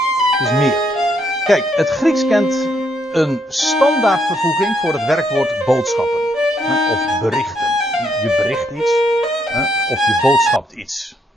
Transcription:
Already playing: C6
0.19 B5
0.33 G5
0.46 G#4 D#5
0.96 F5
1.21 G5
1.46 D#5
1.72 D5
2.00 C4 C5
3.61 D#4 G5
4.11 G#5
4.36 A#5
4.62 G#5
4.86 G5
4.98 F5
5.10 D#5
5.35 D5
5.61 C5
5.87 A#4
6.36 D5
6.60 D#4 G5
7.08 G#5
7.32 A#5
7.57 G#5
7.80 G5
7.94 F5
8.05 D#5
8.28 D5
8.52 C5
8.77 A#4
9.23 D#5
9.49 G5
9.98 G#5
10.21 A#5
10.46 G#5

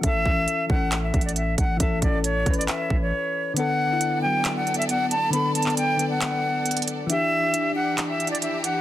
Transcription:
0.01 A1 E3 C#4 E5, kick, closed hi-hat
0.07 A4
0.26 A1, kick
0.34 E3 C#4
0.40 A4
0.48 closed hi-hat
0.66 A1 E3 C#4 F#5, kick
0.72 A4
0.92 clap, closed hi-hat
1.03 E5
1.14 A1, kick, closed hi-hat
1.21 D5, closed hi-hat
1.29 closed hi-hat
1.36 E5, closed hi-hat
1.58 A1 F#5, kick, closed hi-hat
1.77 A1 E3 C#4 E5, kick, closed hi-hat
1.83 A4
2.02 A1 D5, kick, closed hi-hat
2.10 E3 C#4
2.16 A4
2.24 C#5, closed hi-hat
2.44 A1 E3 C#4, kick, closed hi-hat
2.50 B4, closed hi-hat
2.58 D5, closed hi-hat
2.68 E5, clap, closed hi-hat
2.90 A1, kick
3.02 C#5
3.54 D3 B3 A4 D5 F#5, closed hi-hat
3.59 A4
3.87 D3 B3
3.92 E4
4.01 closed hi-hat
4.20 D3 B3 G5
4.25 F#3
4.45 clap, closed hi-hat
4.56 F#5
4.67 closed hi-hat
4.74 E5, closed hi-hat
4.82 closed hi-hat
4.89 F#5, closed hi-hat
5.11 A5, closed hi-hat
5.30 D3 B3 B5, closed hi-hat
5.36 A4
5.55 A5, closed hi-hat
5.62 D3, clap, closed hi-hat
5.67 B3 A4, closed hi-hat
5.77 G5, closed hi-hat
5.96 D3 B3, closed hi-hat
6.02 A4
6.10 F#5
6.21 clap, closed hi-hat
6.66 closed hi-hat
6.71 closed hi-hat
6.77 closed hi-hat
6.82 closed hi-hat
6.88 closed hi-hat
7.07 E3 D4 G4 E5, closed hi-hat
7.13 G4
7.40 E3 D4
7.46 G4
7.54 closed hi-hat
7.72 E3 D4 F#5
7.78 G4
7.98 clap, closed hi-hat
8.09 E5
8.20 closed hi-hat
8.27 D5, closed hi-hat
8.35 closed hi-hat
8.42 E5, closed hi-hat
8.64 F#5, closed hi-hat

